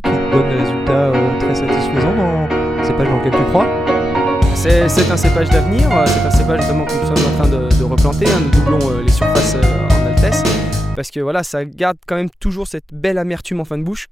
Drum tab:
CC |----------------|----------------|x---------------|----------------|
HH |----------------|----------------|--x-x-x-x-x-x-x-|x-x-x-x-x-xxx-x-|
SD |----------------|----------------|----o-o-----o---|----o-------o---|
BD |----------------|----------------|o-o---o-o-o---o-|------o-o-o---o-|

CC |----------------|
HH |x-x-x-x-x-x-x-x-|
SD |----o-------o---|
BD |--o---o-o-o-----|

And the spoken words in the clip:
qui donne des résultats très satisfaisants dans un cépage dans lequel tu crois? C'est un cépage d'avenir, euh, c'est un cépage notamment que nous sommes en train de, replanter, hein. nous doublons euh, les surfaces euh, en altesse, parce que voilà, ça garde quand même toujours cette belle amertume en fin de bouche